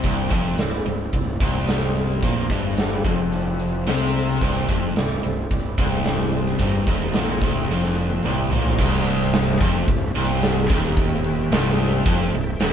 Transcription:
0.03 fingered electric bass C1, overdriven electric guitar C2, twelve-string acoustic guitar C3 E3 G3 C4 E4, kick, closed hi-hat
0.31 fingered electric bass F1, overdriven electric guitar F2, twelve-string acoustic guitar G3 C4 E4, kick, closed hi-hat
0.58 fingered electric bass C1, overdriven electric guitar C2, twelve-string acoustic guitar C3 E3 G3 C4 E4, snare, closed hi-hat
0.84 fingered electric bass C1, overdriven electric guitar C2, twelve-string acoustic guitar G3 C4 E4, closed hi-hat
1.13 fingered electric bass C1, overdriven electric guitar C2, twelve-string acoustic guitar E3 G3 C4 E4, kick, closed hi-hat
1.39 fingered electric bass C1, overdriven electric guitar C2, twelve-string acoustic guitar G3 C4 E4, kick, closed hi-hat
1.68 twelve-string acoustic guitar C3 E3 G3 C4 E4, snare, closed hi-hat
1.95 twelve-string acoustic guitar G3 C4 E4, closed hi-hat
2.22 fingered electric bass A#1, overdriven electric guitar A#2, twelve-string acoustic guitar C3 E3 G3 C4 E4, kick, closed hi-hat
2.50 fingered electric bass G1, overdriven electric guitar G2, twelve-string acoustic guitar G3 C4 E4, kick, closed hi-hat
2.77 twelve-string acoustic guitar C3 E3 G3 C4 E4, snare, closed hi-hat
3.04 fingered electric bass F1, overdriven electric guitar F2, twelve-string acoustic guitar G3 C4 E4, kick, closed hi-hat
3.31 twelve-string acoustic guitar E3 G3 C4 E4, closed hi-hat
3.59 twelve-string acoustic guitar G3 C4 E4, closed hi-hat
3.86 fingered electric bass C2, twelve-string acoustic guitar C3 E3 G3 C4 E4, overdriven electric guitar C3, snare, closed hi-hat
4.14 twelve-string acoustic guitar G3 C4 E4, closed hi-hat
4.29 snare
4.41 fingered electric bass C1, overdriven electric guitar C2, twelve-string acoustic guitar C3 E3 G3 C4 E4, kick, closed hi-hat
4.69 fingered electric bass F1, overdriven electric guitar F2, twelve-string acoustic guitar G3 C4 E4, kick, closed hi-hat
4.96 fingered electric bass C1, overdriven electric guitar C2, twelve-string acoustic guitar C3 E3 G3 C4 E4, snare, closed hi-hat
5.23 fingered electric bass C1, overdriven electric guitar C2, twelve-string acoustic guitar G3 C4 E4, closed hi-hat
5.50 fingered electric bass C1, overdriven electric guitar C2, twelve-string acoustic guitar E3 G3 C4 E4, kick, closed hi-hat
5.78 fingered electric bass C1, overdriven electric guitar C2, twelve-string acoustic guitar G3 C4 E4, kick, closed hi-hat
6.05 twelve-string acoustic guitar C3 E3 G3 C4 E4, snare, closed hi-hat
6.32 twelve-string acoustic guitar G3 C4 E4, closed hi-hat
6.46 snare
6.59 fingered electric bass G1, overdriven electric guitar G2, twelve-string acoustic guitar C3 E3 G3 C4 E4, kick, closed hi-hat
6.86 fingered electric bass D#1, overdriven electric guitar D#2, twelve-string acoustic guitar C4 E4, kick, closed hi-hat
6.91 twelve-string acoustic guitar G3
7.13 fingered electric bass A#1, overdriven electric guitar A#2, twelve-string acoustic guitar C3 E3 G3 C4 E4, snare, closed hi-hat
7.41 fingered electric bass C1, overdriven electric guitar C2, twelve-string acoustic guitar G3 C4 E4, kick, closed hi-hat
7.68 fingered electric bass F1, overdriven electric guitar F2, twelve-string acoustic guitar E3 G3 C4 E4, snare
7.84 snare
7.96 twelve-string acoustic guitar G3 C4 E4
8.10 high tom
8.23 fingered electric bass C1, overdriven electric guitar C2, twelve-string acoustic guitar C3 E3 G3 C4 E4, mid tom
8.51 fingered electric bass A#1, overdriven electric guitar A#2, twelve-string acoustic guitar G3 C4 E4, floor tom
8.65 floor tom
8.77 fingered electric bass C1, overdriven electric guitar C2, tonewheel organ G4 C5 E5, kick, crash
9.06 open hi-hat
9.33 snare, open hi-hat
9.61 fingered electric bass F1, overdriven electric guitar F2, kick, open hi-hat
9.88 fingered electric bass C1, overdriven electric guitar C2, kick, open hi-hat
10.14 fingered electric bass C1, overdriven electric guitar C2, open hi-hat
10.42 snare, open hi-hat
10.70 fingered electric bass D#1, overdriven electric guitar D#2, kick, open hi-hat
10.97 tonewheel organ C5 E5 G5, kick, open hi-hat
11.24 open hi-hat
11.51 fingered electric bass C1, overdriven electric guitar C2, snare, open hi-hat
11.79 open hi-hat
12.06 fingered electric bass F1, overdriven electric guitar F2, kick, open hi-hat
12.33 fingered electric bass C1, overdriven electric guitar C2, open hi-hat
12.60 fingered electric bass D#1, overdriven electric guitar D#2, snare, open hi-hat

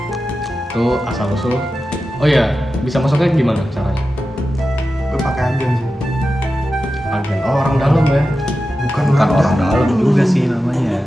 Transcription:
Already playing: upright bass A#1
0.09 grand piano G#3 G#4 A#4, accordion G#5, high bongo, high conga
0.29 high bongo, high conga
0.49 upright bass F2, grand piano F3 F4 F5, high conga
0.70 accordion F5, high bongo, high conga
0.90 upright bass D#2, grand piano G#3 G#4 A#4, high bongo, high conga
1.11 upright bass F2, accordion D5, high bongo, low bongo, high conga
1.31 grand piano A3 A4 C5, accordion D#5, high bongo, high conga
1.51 grand piano F3 F4 F5, accordion F5, high bongo, high conga
1.71 grand piano A3 A4 C5, accordion A5, high bongo, high conga
1.92 high bongo, high conga
2.12 upright bass C2, grand piano F3 F4 F5, high conga
2.33 high bongo, high conga
2.53 grand piano A3 A4 C5, high bongo, high conga
2.74 upright bass F2, high bongo, low bongo, high conga
2.95 grand piano A3 A4 C5, high bongo, high conga
3.14 grand piano F3 F4 F5, high bongo, high conga
3.35 grand piano A3 A4 C5, high bongo, high conga
3.56 high bongo, high conga
3.75 upright bass C2, grand piano F3 F4 F5, high conga
3.97 high bongo, high conga
4.17 upright bass A#1, grand piano A3 A4 C5, high bongo, high conga
4.37 upright bass C2, high bongo, high conga
4.58 grand piano G3 G4 A#4, accordion E5, low bongo
4.78 grand piano E3 E4 E5, high bongo, high conga
4.99 grand piano G3 G4 A#4, high bongo, high conga
5.19 accordion G5, high bongo, high conga
5.39 upright bass G2, grand piano E3 E4 E5, accordion A5, high conga
5.60 high bongo, high conga
5.80 grand piano G3 G4 A#4, high bongo, high conga
6.01 upright bass C2, accordion A5, high bongo, low bongo, high conga
6.21 grand piano G3 G4 A#4, accordion G5, high bongo, high conga
6.42 grand piano E3 E4 E5, accordion A5, high bongo, high conga
6.62 grand piano G3 G4 A#4, high bongo, high conga
6.72 accordion G5
6.83 high bongo, high conga
7.03 upright bass G2, grand piano E3 E4 E5, high conga
7.25 accordion E5, high bongo, high conga
7.45 grand piano G3 G4 A#4, high bongo, high conga
7.54 accordion D5
7.65 upright bass A#1, high bongo, low bongo, high conga
7.86 grand piano G#3 G#4 A#4, high bongo
7.95 accordion F5
8.06 grand piano F3 F4 F5, high bongo, high conga
8.27 grand piano G#3 G#4 A#4, high bongo, high conga
8.37 accordion G#5
8.48 high bongo, high conga
8.68 upright bass D2, grand piano F3 F4 F5, high conga
8.78 accordion G#5
8.89 high bongo, high conga
9.10 grand piano G#3 G#4 A#4, accordion F5, high bongo, high conga
9.30 upright bass F2, accordion G#5, high bongo, low bongo, high conga
9.51 grand piano A3 A4 C5, high bongo, high conga
9.60 accordion G5
9.71 upright bass F2, grand piano D#4 F4 A4, accordion D#5 F5 A5, low bongo, high conga

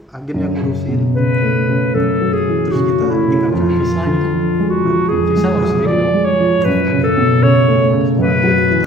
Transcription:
0.34 grand piano F#2
0.62 grand piano C#3
0.88 grand piano B2
1.15 grand piano C#3, clarinet B4
1.43 grand piano A3
1.69 grand piano C#3
1.94 grand piano F#2, clarinet A4
2.21 grand piano F#3
2.33 clarinet G#4
2.48 grand piano E3
2.71 grand piano C#3, clarinet F#4
3.00 grand piano A3
3.10 clarinet E4
3.27 grand piano C#3
3.50 grand piano F2, clarinet F4
3.80 grand piano F3
4.06 grand piano D3
4.33 grand piano F3
4.60 grand piano G#3
4.69 clarinet F#4
4.85 grand piano F3
5.09 grand piano F2, clarinet G#4
5.36 grand piano G#3
5.62 grand piano F#3
5.86 grand piano F3, clarinet D5
6.14 grand piano G#3
6.25 clarinet C#5
6.40 grand piano F3
6.64 grand piano F#2, clarinet B4
6.92 grand piano C#3
7.04 clarinet A4
7.17 grand piano B2
7.43 grand piano C#3, clarinet C#5
7.68 grand piano A3
7.93 grand piano C#3
8.19 grand piano F#2, clarinet B4
8.43 grand piano F#3
8.70 grand piano E3

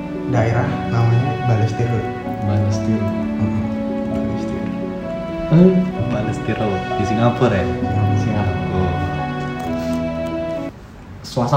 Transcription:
Already playing: felt piano B1 D4 F#4 B4 C#5, cello E3, string section F#3 F#4 B4, violin section D4
0.15 felt piano F#4
0.36 felt piano F#2 D5, cello D3, violin section F#4
0.61 felt piano D4
0.84 cello F#3, felt piano D5
1.10 felt piano F#4
1.32 cello F#3
1.56 felt piano D4
1.79 cello B3, felt piano D5
2.03 felt piano F#4
2.24 felt piano A1 F#5, string section F#3 E4 C#5, cello A3, violin section C#4
2.50 felt piano E4
2.74 violin section E4, felt piano C#5
2.96 felt piano F#4
3.19 violin section D4
3.42 felt piano E4
3.64 violin section C#4, felt piano C#5
3.89 felt piano F#4
4.09 felt piano A1 E5, cello G#3, violin section C#4
4.37 felt piano E4
4.58 cello F#3, felt piano C#5
4.82 felt piano F#4
5.02 cello E3, violin section E4, felt piano C#5
5.29 felt piano E4
5.50 felt piano C#5
5.76 felt piano F#4
5.97 felt piano B1 D5, cello D3, string section F#3 B3 B4, violin section F#4
6.22 felt piano D4
6.43 cello B2, felt piano D5
6.67 felt piano F#4
6.91 felt piano E5
7.13 felt piano D4
7.36 felt piano C#5
7.60 felt piano F#4
7.81 felt piano F#2 F#5, cello C#3, violin section F#4
8.05 felt piano D4
8.27 cello D3, felt piano C#5
8.50 felt piano F#4
8.73 violin section F#4
8.95 felt piano D4
9.17 felt piano C#5 G#5
9.40 felt piano F#4
9.61 felt piano E2, cello E3, string section E3 E4 E5, violin section E4
9.85 felt piano B3
10.09 felt piano D5
10.31 felt piano E4
10.55 violin section C#4

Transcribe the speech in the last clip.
daerah namanya Balestir Road Balestir. Mm-mm. Balestir Eh, Balesti Road di Singapura ya? Singapura Singapura. Swasta